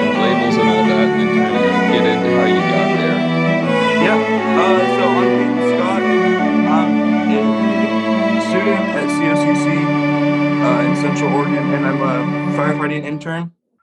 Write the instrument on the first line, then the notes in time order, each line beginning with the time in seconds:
cello
Already playing: E2 B4 E5
0.00 A3
0.15 G3 G4 C#5
0.32 A3 E5
0.49 D2 F#3 A4 D5
0.67 A3 F#5
0.85 F#3 F#4 D5
1.02 A3 F#5
1.19 F#3 D5
1.36 A3 F#5
1.52 F#2 B3 B4 D#5
1.71 A3 F#5
1.88 B3 A4 D#5
2.06 A3 F#5
2.22 B3 F#4 D#5
2.40 A3 F#5
2.57 E2 E3 G4 D5
2.75 G3 E5
2.91 E3 E4 D5
3.10 G3 E5
3.27 E3 D5
3.47 G3 E5
3.65 A2 C#4 B4 C#5
3.82 A3 E5
4.00 C#4 A4 C#5
4.18 A3 E5
4.37 C#4 F#4 C#5
4.57 A3 E5
4.75 B2 B3 G4
4.79 D5
4.95 A3
5.00 B4
5.14 B3 F#4
5.20 D5
5.34 A3 D4
5.39 B4
5.53 B3 E4 D5
5.75 A3 B4
5.95 A2 A3 F#4
6.01 D5
6.16 F#3
6.22 F#5
6.38 A3 D4
6.45 D5
6.61 F#3
6.66 F#5
6.84 A3
6.89 D5
7.07 F#3
7.12 F#5
7.31 A3 E4
7.37 C#5
7.58 G3
7.63 E5
7.85 A3 C#5
8.13 G3
8.19 E5
8.43 A3
8.49 C#5
8.72 G3 E5
8.99 D3 F#3 D4 D5